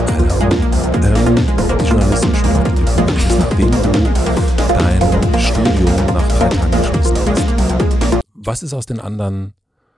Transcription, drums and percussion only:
0.08 kick, closed hi-hat
0.19 closed hi-hat
0.30 closed hi-hat, open hi-hat
0.41 closed hi-hat
0.51 kick, snare, closed hi-hat
0.62 closed hi-hat
0.72 closed hi-hat, open hi-hat
0.84 closed hi-hat
0.94 kick, closed hi-hat
1.05 snare, closed hi-hat
1.15 snare, closed hi-hat, open hi-hat
1.26 snare, closed hi-hat
1.37 kick, snare, closed hi-hat, open hi-hat
1.48 closed hi-hat
1.58 kick, closed hi-hat, open hi-hat
1.69 closed hi-hat
1.80 kick, closed hi-hat
1.91 closed hi-hat
2.01 closed hi-hat, open hi-hat
2.12 closed hi-hat
2.22 kick, snare, closed hi-hat
2.34 closed hi-hat
2.44 closed hi-hat, open hi-hat
2.55 closed hi-hat
2.65 kick, closed hi-hat, ride
2.76 snare, closed hi-hat, ride
2.87 closed hi-hat, open hi-hat, ride
2.98 closed hi-hat, ride
3.08 kick, snare, closed hi-hat, ride
3.19 closed hi-hat, ride
3.30 closed hi-hat, open hi-hat, ride
3.41 snare, closed hi-hat, ride
3.51 kick, closed hi-hat, ride
3.62 closed hi-hat, ride
3.72 closed hi-hat, open hi-hat, ride
3.84 closed hi-hat, ride
3.94 kick, snare, closed hi-hat, ride
4.05 closed hi-hat, ride
4.15 closed hi-hat, open hi-hat, ride
4.26 closed hi-hat, ride
4.37 kick, closed hi-hat, ride
4.48 snare, closed hi-hat, ride
4.58 snare, closed hi-hat, open hi-hat, ride
4.69 snare, closed hi-hat, ride
4.80 kick, snare, closed hi-hat, open hi-hat, ride
4.91 closed hi-hat, ride
5.01 kick, closed hi-hat, open hi-hat, ride
5.12 closed hi-hat, ride
5.22 kick, closed hi-hat, ride
5.34 closed hi-hat, ride
5.44 closed hi-hat, open hi-hat, ride
5.55 closed hi-hat, ride
5.65 kick, snare, closed hi-hat, ride
5.76 snare, closed hi-hat, ride
5.87 snare, closed hi-hat, open hi-hat, ride
5.98 snare, closed hi-hat, ride
6.08 kick, closed hi-hat, ride
6.19 snare, closed hi-hat, ride
6.30 closed hi-hat, open hi-hat, ride
6.41 closed hi-hat, ride
6.51 kick, snare, closed hi-hat, ride
6.62 closed hi-hat, ride
6.72 closed hi-hat, open hi-hat, ride
6.84 snare, closed hi-hat, ride
6.94 kick, closed hi-hat, ride
7.05 closed hi-hat, ride
7.15 closed hi-hat, open hi-hat, ride
7.27 closed hi-hat, ride
7.37 kick, snare, closed hi-hat, ride
7.48 closed hi-hat, ride
7.58 closed hi-hat, open hi-hat, ride
7.69 closed hi-hat, ride
7.80 kick, closed hi-hat, ride
7.91 snare, closed hi-hat, ride
8.01 snare, closed hi-hat, open hi-hat, ride
8.12 snare, closed hi-hat, ride

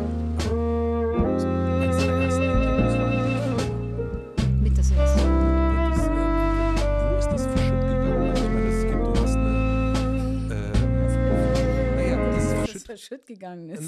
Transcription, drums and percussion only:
0.39 snare, hi-hat pedal
1.20 brush sweep
1.98 snare, hi-hat pedal
2.79 brush sweep
3.58 snare, hi-hat pedal
4.37 brush sweep, snare
5.17 snare, hi-hat pedal
5.96 brush sweep
6.77 snare, hi-hat pedal
7.56 brush sweep, snare
8.35 snare, hi-hat pedal
9.15 brush sweep, snare
9.94 snare, hi-hat pedal
10.74 brush sweep, snare
11.55 snare, hi-hat pedal
12.34 brush sweep

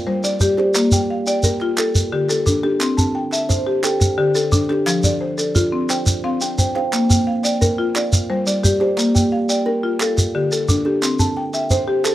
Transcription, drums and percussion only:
0.24 shekere
0.40 shekere
0.58 clap
0.75 clap, shekere
0.92 shekere
1.27 shekere
1.43 shekere
1.61 clap
1.77 clap, shekere
1.95 shekere
2.29 clap, shekere
2.47 shekere
2.81 clap, shekere
2.98 shekere
3.32 clap, shekere
3.50 shekere
3.84 clap, shekere
4.01 clap, shekere
4.35 shekere
4.52 shekere
4.70 clap
4.87 clap, shekere
5.04 shekere
5.38 clap, shekere
5.56 shekere
5.90 clap, shekere
6.07 clap, shekere
6.41 shekere
6.59 shekere
6.76 clap
6.93 clap, shekere
7.10 shekere
7.44 clap, shekere
7.62 shekere
7.96 clap, shekere
8.13 clap, shekere
8.47 shekere
8.64 shekere
8.81 clap
8.98 clap, shekere
9.16 shekere
9.49 shekere
10.00 clap, shekere
10.17 clap, shekere
10.52 shekere
10.69 shekere
11.03 clap, shekere
11.20 shekere
11.54 clap, shekere
11.70 shekere
12.05 clap, shekere

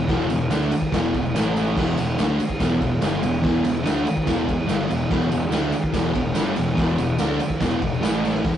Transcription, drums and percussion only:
0.08 kick, snare, ride
0.20 tambourine
0.30 ride, tambourine
0.41 tambourine
0.50 snare, ride, tambourine
0.71 ride, tambourine
0.82 kick, tambourine
0.93 kick, snare, ride, tambourine
1.05 tambourine
1.13 kick, ride, tambourine
1.25 tambourine
1.35 snare, ride, tambourine
1.56 ride, tambourine
1.67 tambourine
1.77 kick, snare, crash
1.87 tambourine
1.98 ride, tambourine
2.09 tambourine
2.19 snare, ride, tambourine
2.40 ride, tambourine
2.50 kick
2.60 kick, snare, ride, tambourine
2.81 kick, ride, tambourine
3.02 snare, ride, tambourine
3.23 ride, tambourine
3.34 tambourine
3.44 kick, snare, ride
3.54 tambourine
3.64 ride, tambourine
3.76 tambourine
3.85 snare, ride, tambourine
4.07 ride, tambourine
4.17 kick
4.27 kick, snare, ride, tambourine
4.48 kick, ride, tambourine
4.69 snare, ride, tambourine
4.90 ride, tambourine
5.01 tambourine
5.11 kick, snare, ride
5.22 tambourine
5.32 ride, tambourine
5.43 tambourine
5.52 snare, ride, tambourine
5.63 tambourine
5.72 ride, tambourine
5.84 kick
5.94 kick, snare, ride, tambourine
6.14 kick, ride, tambourine
6.35 snare, ride, tambourine
6.56 ride, tambourine
6.67 tambourine
6.77 kick, snare, ride, tambourine
6.89 tambourine
6.98 ride, tambourine
7.09 tambourine
7.18 snare, ride, tambourine
7.40 ride, tambourine
7.50 kick, tambourine
7.60 kick, snare, ride, tambourine
7.72 tambourine
7.82 kick, ride
7.94 tambourine
8.03 snare, ride, tambourine
8.15 tambourine
8.25 snare, tambourine
8.34 snare
8.44 kick, snare, ride, tambourine

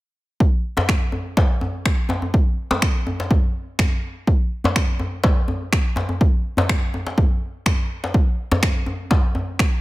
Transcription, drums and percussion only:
0.40 kick
0.77 djembe slap, djembe tone, djembe bass
0.89 finger snap, kick
1.12 djembe tone
1.37 kick, djembe slap
1.61 djembe tone
1.85 finger snap, kick
2.09 djembe slap, djembe tone
2.22 djembe tone
2.34 kick
2.71 djembe slap, djembe tone, djembe bass
2.82 finger snap, kick
3.07 djembe tone
3.20 djembe slap
3.31 kick, djembe tone
3.79 finger snap, kick, djembe tone
4.27 kick
4.64 djembe slap, djembe tone, djembe bass
4.76 finger snap, kick
4.99 djembe tone
5.24 kick, djembe slap
5.48 djembe tone
5.73 finger snap, kick
5.96 djembe slap, djembe tone
6.09 djembe tone
6.21 kick
6.57 djembe slap, djembe tone, djembe bass
6.69 finger snap, kick
6.94 djembe tone
7.07 djembe slap
7.18 kick, djembe tone
7.66 finger snap, kick, djembe tone
8.04 djembe slap
8.14 kick
8.51 djembe slap, djembe tone, djembe bass
8.63 finger snap, kick
8.86 djembe tone
9.11 kick, djembe slap
9.35 djembe tone
9.59 finger snap, kick

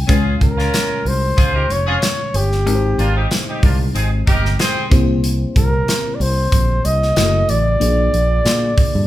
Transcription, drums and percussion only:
0.09 kick, closed hi-hat
0.41 kick, closed hi-hat
0.59 snare
0.74 snare, closed hi-hat
1.06 open hi-hat
1.38 kick, closed hi-hat
1.70 closed hi-hat
2.02 snare, closed hi-hat
2.34 closed hi-hat
2.52 snare
2.67 closed hi-hat
2.99 closed hi-hat
3.31 snare, closed hi-hat
3.63 kick, open hi-hat
3.96 closed hi-hat
4.27 kick, closed hi-hat
4.45 snare
4.59 snare, closed hi-hat
4.92 kick, closed hi-hat
5.24 closed hi-hat
5.56 kick, closed hi-hat
5.88 snare, closed hi-hat
6.21 open hi-hat
6.52 kick, closed hi-hat
6.85 closed hi-hat
7.03 snare
7.16 snare, closed hi-hat
7.49 closed hi-hat
7.81 closed hi-hat
8.14 closed hi-hat
8.46 snare, closed hi-hat
8.78 kick, open hi-hat

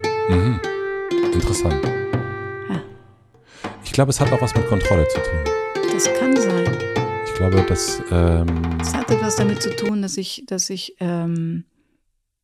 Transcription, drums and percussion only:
0.04 darbuka ka
0.32 darbuka tek, frame drum
0.49 darbuka ka
0.94 darbuka ka
1.23 darbuka tek, frame drum
1.54 darbuka ka
1.69 darbuka ka
1.83 frame drum, darbuka dum
2.13 frame drum, darbuka dum
2.44 darbuka ka
2.74 frame drum
2.89 darbuka ka
3.34 darbuka ka
3.64 darbuka tek, frame drum
3.95 darbuka ka
4.10 darbuka ka
4.25 frame drum, darbuka dum
4.55 frame drum, darbuka dum
4.86 darbuka ka
5.16 darbuka tek, frame drum
5.31 darbuka ka
5.76 darbuka ka
6.06 darbuka tek, frame drum
6.37 darbuka ka
6.52 darbuka ka
6.66 frame drum, darbuka dum
6.96 frame drum, darbuka dum
7.12 darbuka ka
7.27 darbuka ka
7.57 darbuka tek, frame drum
7.73 darbuka ka
8.48 darbuka tek, frame drum
8.56 darbuka ka
8.64 darbuka tek
8.71 darbuka ka
8.79 darbuka tek
8.87 darbuka ka
8.94 darbuka tek
9.02 darbuka ka
9.08 frame drum, darbuka dum
9.38 frame drum, darbuka dum
9.70 darbuka ka

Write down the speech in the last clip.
Mhm. Interessant. Ja, Ich glaube, es hat auch was mit Kontrolle zu tun. das kann sein. Ich glaube, dass ähm, Es hat etwas damit zu tun, dass ich, dass ich, ähm,